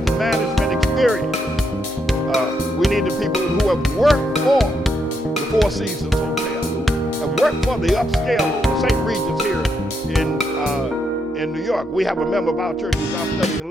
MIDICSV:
0, 0, Header, 1, 4, 480
1, 0, Start_track
1, 0, Key_signature, -3, "major"
1, 0, Tempo, 504202
1, 788, Time_signature, 4, 2, 24, 8
1, 12946, End_track
2, 0, Start_track
2, 0, Title_t, "Tine electric piano"
2, 0, Program_c, 0, 4
2, 0, Control_c, 0, 64, 127
2, 0, Note_on_c, 0, 58, 77
2, 0, Note_on_c, 0, 63, 69
2, 0, Note_on_c, 0, 67, 70
2, 0, Note_on_c, 0, 70, 83
2, 0, Note_on_c, 0, 72, 81
2, 60, Note_off_c, 0, 58, 0
2, 60, Note_on_c, 0, 58, 74
2, 65, Note_off_c, 0, 63, 0
2, 65, Note_on_c, 0, 63, 71
2, 68, Note_off_c, 0, 67, 0
2, 68, Note_on_c, 0, 67, 70
2, 72, Note_off_c, 0, 72, 0
2, 72, Note_on_c, 0, 72, 88
2, 309, Note_on_c, 0, 79, 62
2, 532, Note_off_c, 0, 79, 0
2, 535, Note_off_c, 0, 63, 0
2, 541, Note_off_c, 0, 67, 0
2, 544, Note_off_c, 0, 58, 0
2, 544, Note_off_c, 0, 72, 0
2, 545, Note_on_c, 0, 60, 78
2, 546, Note_on_c, 0, 63, 79
2, 550, Note_on_c, 0, 75, 71
2, 552, Note_on_c, 0, 67, 75
2, 555, Note_on_c, 0, 72, 92
2, 559, Control_c, 0, 64, 0
2, 565, Note_off_c, 0, 70, 0
2, 742, Control_c, 0, 64, 127
2, 772, Note_off_c, 0, 75, 0
2, 1319, Note_off_c, 0, 60, 0
2, 1320, Note_off_c, 0, 63, 0
2, 1323, Note_off_c, 0, 67, 0
2, 1325, Note_off_c, 0, 72, 0
2, 1980, Note_on_c, 0, 60, 74
2, 1984, Note_on_c, 0, 63, 71
2, 1988, Note_on_c, 0, 67, 68
2, 1992, Note_on_c, 0, 72, 82
2, 2515, Note_off_c, 0, 60, 0
2, 2517, Note_off_c, 0, 63, 0
2, 2519, Note_off_c, 0, 67, 0
2, 2521, Note_off_c, 0, 72, 0
2, 2703, Note_on_c, 0, 60, 73
2, 2706, Note_on_c, 0, 63, 69
2, 2711, Note_on_c, 0, 67, 70
2, 2714, Note_on_c, 0, 72, 85
2, 3409, Note_off_c, 0, 60, 0
2, 3411, Note_off_c, 0, 63, 0
2, 3413, Note_off_c, 0, 67, 0
2, 3415, Note_off_c, 0, 72, 0
2, 3902, Note_on_c, 0, 60, 71
2, 3906, Note_on_c, 0, 63, 67
2, 3909, Note_on_c, 0, 67, 68
2, 3912, Note_on_c, 0, 72, 87
2, 4436, Note_off_c, 0, 60, 0
2, 4438, Note_off_c, 0, 63, 0
2, 4439, Note_off_c, 0, 67, 0
2, 4441, Note_off_c, 0, 72, 0
2, 4619, Note_on_c, 0, 58, 78
2, 4623, Note_on_c, 0, 63, 70
2, 4627, Note_on_c, 0, 67, 69
2, 4631, Note_on_c, 0, 70, 83
2, 4639, Control_c, 0, 64, 0
2, 4791, Control_c, 0, 64, 127
2, 5327, Note_off_c, 0, 58, 0
2, 5329, Note_off_c, 0, 63, 0
2, 5331, Note_off_c, 0, 67, 0
2, 5333, Note_off_c, 0, 70, 0
2, 5821, Note_on_c, 0, 58, 76
2, 5823, Note_on_c, 0, 63, 69
2, 5828, Note_on_c, 0, 67, 66
2, 5833, Note_on_c, 0, 70, 83
2, 6355, Note_off_c, 0, 58, 0
2, 6356, Note_off_c, 0, 63, 0
2, 6359, Note_off_c, 0, 67, 0
2, 6361, Note_off_c, 0, 70, 0
2, 6543, Note_on_c, 0, 58, 75
2, 6547, Note_on_c, 0, 63, 67
2, 6550, Note_on_c, 0, 67, 70
2, 6553, Note_on_c, 0, 70, 87
2, 7249, Note_off_c, 0, 58, 0
2, 7251, Note_off_c, 0, 63, 0
2, 7253, Note_off_c, 0, 67, 0
2, 7254, Note_off_c, 0, 70, 0
2, 7508, Note_on_c, 0, 75, 59
2, 7513, Note_on_c, 0, 67, 51
2, 7736, Note_off_c, 0, 75, 0
2, 7739, Note_off_c, 0, 67, 0
2, 7749, Note_on_c, 0, 77, 66
2, 7750, Note_on_c, 0, 75, 64
2, 7972, Note_off_c, 0, 75, 0
2, 7977, Note_off_c, 0, 77, 0
2, 7989, Note_on_c, 0, 79, 64
2, 7993, Note_on_c, 0, 70, 46
2, 8212, Note_off_c, 0, 79, 0
2, 8221, Note_on_c, 0, 60, 87
2, 8225, Note_on_c, 0, 63, 74
2, 8227, Note_on_c, 0, 82, 72
2, 8229, Note_on_c, 0, 67, 75
2, 8233, Note_on_c, 0, 72, 94
2, 8241, Control_c, 0, 64, 0
2, 8424, Control_c, 0, 64, 127
2, 8447, Note_off_c, 0, 70, 0
2, 8451, Note_off_c, 0, 82, 0
2, 8998, Note_off_c, 0, 60, 0
2, 8999, Note_off_c, 0, 63, 0
2, 9001, Note_off_c, 0, 67, 0
2, 9004, Note_off_c, 0, 72, 0
2, 9663, Note_on_c, 0, 60, 78
2, 9664, Note_on_c, 0, 63, 68
2, 9669, Note_on_c, 0, 67, 69
2, 9674, Note_on_c, 0, 70, 88
2, 10196, Note_off_c, 0, 60, 0
2, 10197, Note_off_c, 0, 63, 0
2, 10199, Note_off_c, 0, 67, 0
2, 10202, Note_off_c, 0, 70, 0
2, 10382, Note_on_c, 0, 58, 79
2, 10386, Note_on_c, 0, 63, 71
2, 10389, Note_on_c, 0, 65, 69
2, 10391, Note_on_c, 0, 70, 86
2, 10402, Control_c, 0, 64, 0
2, 10570, Control_c, 0, 64, 127
2, 11089, Note_off_c, 0, 58, 0
2, 11090, Note_off_c, 0, 63, 0
2, 11092, Note_off_c, 0, 65, 0
2, 11093, Note_off_c, 0, 70, 0
2, 11580, Note_on_c, 0, 58, 73
2, 11582, Note_on_c, 0, 63, 71
2, 11586, Note_on_c, 0, 65, 72
2, 11590, Note_on_c, 0, 70, 82
2, 12115, Note_off_c, 0, 58, 0
2, 12116, Note_off_c, 0, 63, 0
2, 12118, Note_off_c, 0, 65, 0
2, 12120, Note_off_c, 0, 70, 0
2, 12302, Note_on_c, 0, 56, 82
2, 12307, Note_on_c, 0, 60, 73
2, 12310, Note_on_c, 0, 63, 73
2, 12312, Note_on_c, 0, 67, 85
2, 12321, Control_c, 0, 64, 0
2, 12468, Control_c, 0, 64, 127
2, 12946, Note_off_c, 0, 56, 0
2, 12946, Note_off_c, 0, 60, 0
2, 12946, Note_off_c, 0, 63, 0
2, 12946, Note_off_c, 0, 67, 0
2, 12946, End_track
3, 0, Start_track
3, 0, Title_t, "Fretless electric bass"
3, 0, Program_c, 1, 35
3, 69, Note_on_c, 1, 51, 83
3, 249, Note_off_c, 1, 51, 0
3, 309, Note_on_c, 1, 51, 96
3, 408, Note_off_c, 1, 51, 0
3, 549, Note_on_c, 1, 39, 79
3, 648, Note_off_c, 1, 39, 0
3, 685, Note_on_c, 1, 40, 78
3, 765, Note_off_c, 1, 40, 0
3, 792, Note_on_c, 1, 39, 92
3, 971, Note_off_c, 1, 39, 0
3, 1161, Note_on_c, 1, 51, 92
3, 1242, Note_off_c, 1, 51, 0
3, 1401, Note_on_c, 1, 39, 77
3, 1482, Note_off_c, 1, 39, 0
3, 1641, Note_on_c, 1, 43, 78
3, 1722, Note_off_c, 1, 43, 0
3, 1877, Note_on_c, 1, 39, 84
3, 1959, Note_off_c, 1, 39, 0
3, 1990, Note_on_c, 1, 51, 89
3, 2169, Note_off_c, 1, 51, 0
3, 2468, Note_on_c, 1, 40, 86
3, 2648, Note_off_c, 1, 40, 0
3, 2708, Note_on_c, 1, 39, 89
3, 2888, Note_off_c, 1, 39, 0
3, 3078, Note_on_c, 1, 51, 85
3, 3160, Note_off_c, 1, 51, 0
3, 3316, Note_on_c, 1, 39, 71
3, 3398, Note_off_c, 1, 39, 0
3, 3558, Note_on_c, 1, 39, 72
3, 3640, Note_off_c, 1, 39, 0
3, 3798, Note_on_c, 1, 39, 84
3, 3880, Note_off_c, 1, 39, 0
3, 3908, Note_on_c, 1, 51, 95
3, 4088, Note_off_c, 1, 51, 0
3, 4149, Note_on_c, 1, 51, 86
3, 4248, Note_off_c, 1, 51, 0
3, 4385, Note_on_c, 1, 39, 75
3, 4485, Note_off_c, 1, 39, 0
3, 4519, Note_on_c, 1, 40, 81
3, 4600, Note_off_c, 1, 40, 0
3, 4626, Note_on_c, 1, 39, 92
3, 4807, Note_off_c, 1, 39, 0
3, 4998, Note_on_c, 1, 51, 85
3, 5080, Note_off_c, 1, 51, 0
3, 5237, Note_on_c, 1, 39, 73
3, 5319, Note_off_c, 1, 39, 0
3, 5478, Note_on_c, 1, 43, 78
3, 5560, Note_off_c, 1, 43, 0
3, 5719, Note_on_c, 1, 39, 81
3, 5800, Note_off_c, 1, 39, 0
3, 5828, Note_on_c, 1, 51, 83
3, 6008, Note_off_c, 1, 51, 0
3, 6306, Note_on_c, 1, 40, 75
3, 6487, Note_off_c, 1, 40, 0
3, 6547, Note_on_c, 1, 39, 86
3, 6727, Note_off_c, 1, 39, 0
3, 6918, Note_on_c, 1, 51, 87
3, 7000, Note_off_c, 1, 51, 0
3, 7162, Note_on_c, 1, 39, 79
3, 7242, Note_off_c, 1, 39, 0
3, 7398, Note_on_c, 1, 39, 74
3, 7480, Note_off_c, 1, 39, 0
3, 7640, Note_on_c, 1, 39, 91
3, 7721, Note_off_c, 1, 39, 0
3, 7749, Note_on_c, 1, 51, 86
3, 7929, Note_off_c, 1, 51, 0
3, 7988, Note_on_c, 1, 51, 94
3, 8087, Note_off_c, 1, 51, 0
3, 8228, Note_on_c, 1, 39, 81
3, 8327, Note_off_c, 1, 39, 0
3, 8358, Note_on_c, 1, 40, 86
3, 8440, Note_off_c, 1, 40, 0
3, 8470, Note_on_c, 1, 39, 99
3, 8649, Note_off_c, 1, 39, 0
3, 8842, Note_on_c, 1, 51, 80
3, 8922, Note_off_c, 1, 51, 0
3, 9080, Note_on_c, 1, 39, 81
3, 9161, Note_off_c, 1, 39, 0
3, 9319, Note_on_c, 1, 43, 86
3, 9400, Note_off_c, 1, 43, 0
3, 9559, Note_on_c, 1, 39, 88
3, 9641, Note_off_c, 1, 39, 0
3, 9669, Note_on_c, 1, 51, 84
3, 9849, Note_off_c, 1, 51, 0
3, 10147, Note_on_c, 1, 35, 86
3, 10327, Note_off_c, 1, 35, 0
3, 12306, Note_on_c, 1, 32, 99
3, 12406, Note_off_c, 1, 32, 0
3, 12677, Note_on_c, 1, 34, 84
3, 12759, Note_off_c, 1, 34, 0
3, 12946, End_track
4, 0, Start_track
4, 0, Title_t, "Drums"
4, 70, Note_on_c, 9, 36, 91
4, 71, Note_on_c, 9, 42, 64
4, 165, Note_off_c, 9, 36, 0
4, 167, Note_off_c, 9, 42, 0
4, 310, Note_on_c, 9, 37, 97
4, 313, Note_on_c, 9, 42, 69
4, 405, Note_off_c, 9, 37, 0
4, 408, Note_off_c, 9, 42, 0
4, 549, Note_on_c, 9, 36, 84
4, 553, Note_on_c, 9, 42, 63
4, 644, Note_off_c, 9, 36, 0
4, 648, Note_off_c, 9, 42, 0
4, 791, Note_on_c, 9, 36, 108
4, 791, Note_on_c, 9, 42, 81
4, 887, Note_off_c, 9, 36, 0
4, 887, Note_off_c, 9, 42, 0
4, 1031, Note_on_c, 9, 42, 71
4, 1126, Note_off_c, 9, 42, 0
4, 1272, Note_on_c, 9, 37, 95
4, 1272, Note_on_c, 9, 42, 73
4, 1367, Note_off_c, 9, 37, 0
4, 1367, Note_off_c, 9, 42, 0
4, 1511, Note_on_c, 9, 36, 80
4, 1513, Note_on_c, 9, 42, 68
4, 1607, Note_off_c, 9, 36, 0
4, 1609, Note_off_c, 9, 42, 0
4, 1751, Note_on_c, 9, 42, 83
4, 1846, Note_off_c, 9, 42, 0
4, 1990, Note_on_c, 9, 36, 87
4, 1995, Note_on_c, 9, 42, 66
4, 2085, Note_off_c, 9, 36, 0
4, 2090, Note_off_c, 9, 42, 0
4, 2231, Note_on_c, 9, 37, 97
4, 2233, Note_on_c, 9, 42, 70
4, 2326, Note_off_c, 9, 37, 0
4, 2329, Note_off_c, 9, 42, 0
4, 2471, Note_on_c, 9, 42, 62
4, 2566, Note_off_c, 9, 42, 0
4, 2709, Note_on_c, 9, 36, 106
4, 2710, Note_on_c, 9, 42, 86
4, 2805, Note_off_c, 9, 36, 0
4, 2805, Note_off_c, 9, 42, 0
4, 2946, Note_on_c, 9, 42, 76
4, 3042, Note_off_c, 9, 42, 0
4, 3187, Note_on_c, 9, 37, 95
4, 3187, Note_on_c, 9, 42, 73
4, 3282, Note_off_c, 9, 37, 0
4, 3282, Note_off_c, 9, 42, 0
4, 3423, Note_on_c, 9, 42, 68
4, 3427, Note_on_c, 9, 36, 81
4, 3518, Note_off_c, 9, 42, 0
4, 3522, Note_off_c, 9, 36, 0
4, 3663, Note_on_c, 9, 42, 80
4, 3665, Note_on_c, 9, 36, 85
4, 3758, Note_off_c, 9, 42, 0
4, 3760, Note_off_c, 9, 36, 0
4, 3908, Note_on_c, 9, 36, 90
4, 3909, Note_on_c, 9, 42, 68
4, 4003, Note_off_c, 9, 36, 0
4, 4004, Note_off_c, 9, 42, 0
4, 4147, Note_on_c, 9, 37, 97
4, 4150, Note_on_c, 9, 42, 74
4, 4242, Note_off_c, 9, 37, 0
4, 4245, Note_off_c, 9, 42, 0
4, 4385, Note_on_c, 9, 42, 63
4, 4386, Note_on_c, 9, 36, 81
4, 4481, Note_off_c, 9, 36, 0
4, 4481, Note_off_c, 9, 42, 0
4, 4626, Note_on_c, 9, 42, 86
4, 4627, Note_on_c, 9, 36, 105
4, 4721, Note_off_c, 9, 42, 0
4, 4722, Note_off_c, 9, 36, 0
4, 4864, Note_on_c, 9, 42, 74
4, 4959, Note_off_c, 9, 42, 0
4, 5106, Note_on_c, 9, 37, 90
4, 5106, Note_on_c, 9, 42, 73
4, 5201, Note_off_c, 9, 37, 0
4, 5201, Note_off_c, 9, 42, 0
4, 5347, Note_on_c, 9, 36, 81
4, 5347, Note_on_c, 9, 42, 67
4, 5442, Note_off_c, 9, 36, 0
4, 5442, Note_off_c, 9, 42, 0
4, 5587, Note_on_c, 9, 42, 85
4, 5682, Note_off_c, 9, 42, 0
4, 5827, Note_on_c, 9, 36, 86
4, 5832, Note_on_c, 9, 42, 69
4, 5923, Note_off_c, 9, 36, 0
4, 5927, Note_off_c, 9, 42, 0
4, 6068, Note_on_c, 9, 37, 97
4, 6071, Note_on_c, 9, 42, 75
4, 6164, Note_off_c, 9, 37, 0
4, 6166, Note_off_c, 9, 42, 0
4, 6306, Note_on_c, 9, 42, 65
4, 6401, Note_off_c, 9, 42, 0
4, 6546, Note_on_c, 9, 42, 84
4, 6547, Note_on_c, 9, 36, 105
4, 6641, Note_off_c, 9, 42, 0
4, 6642, Note_off_c, 9, 36, 0
4, 6785, Note_on_c, 9, 42, 76
4, 6880, Note_off_c, 9, 42, 0
4, 7023, Note_on_c, 9, 37, 98
4, 7023, Note_on_c, 9, 42, 71
4, 7118, Note_off_c, 9, 37, 0
4, 7118, Note_off_c, 9, 42, 0
4, 7264, Note_on_c, 9, 42, 71
4, 7267, Note_on_c, 9, 36, 82
4, 7359, Note_off_c, 9, 42, 0
4, 7362, Note_off_c, 9, 36, 0
4, 7506, Note_on_c, 9, 36, 88
4, 7507, Note_on_c, 9, 42, 82
4, 7602, Note_off_c, 9, 36, 0
4, 7602, Note_off_c, 9, 42, 0
4, 7749, Note_on_c, 9, 36, 90
4, 7751, Note_on_c, 9, 42, 71
4, 7844, Note_off_c, 9, 36, 0
4, 7847, Note_off_c, 9, 42, 0
4, 7990, Note_on_c, 9, 37, 99
4, 7993, Note_on_c, 9, 42, 78
4, 8085, Note_off_c, 9, 37, 0
4, 8088, Note_off_c, 9, 42, 0
4, 8227, Note_on_c, 9, 36, 85
4, 8231, Note_on_c, 9, 42, 63
4, 8322, Note_off_c, 9, 36, 0
4, 8326, Note_off_c, 9, 42, 0
4, 8469, Note_on_c, 9, 36, 105
4, 8469, Note_on_c, 9, 42, 88
4, 8564, Note_off_c, 9, 36, 0
4, 8565, Note_off_c, 9, 42, 0
4, 8706, Note_on_c, 9, 42, 78
4, 8801, Note_off_c, 9, 42, 0
4, 8947, Note_on_c, 9, 37, 97
4, 8947, Note_on_c, 9, 42, 71
4, 9042, Note_off_c, 9, 37, 0
4, 9042, Note_off_c, 9, 42, 0
4, 9185, Note_on_c, 9, 42, 65
4, 9188, Note_on_c, 9, 36, 83
4, 9280, Note_off_c, 9, 42, 0
4, 9283, Note_off_c, 9, 36, 0
4, 9429, Note_on_c, 9, 42, 85
4, 9524, Note_off_c, 9, 42, 0
4, 9668, Note_on_c, 9, 36, 92
4, 9670, Note_on_c, 9, 42, 66
4, 9763, Note_off_c, 9, 36, 0
4, 9765, Note_off_c, 9, 42, 0
4, 9906, Note_on_c, 9, 37, 101
4, 9909, Note_on_c, 9, 42, 73
4, 10001, Note_off_c, 9, 37, 0
4, 10004, Note_off_c, 9, 42, 0
4, 10148, Note_on_c, 9, 42, 64
4, 10243, Note_off_c, 9, 42, 0
4, 12306, Note_on_c, 9, 49, 93
4, 12307, Note_on_c, 9, 36, 120
4, 12401, Note_off_c, 9, 49, 0
4, 12402, Note_off_c, 9, 36, 0
4, 12543, Note_on_c, 9, 42, 79
4, 12638, Note_off_c, 9, 42, 0
4, 12784, Note_on_c, 9, 38, 107
4, 12784, Note_on_c, 9, 42, 75
4, 12879, Note_off_c, 9, 38, 0
4, 12879, Note_off_c, 9, 42, 0
4, 12946, End_track
0, 0, End_of_file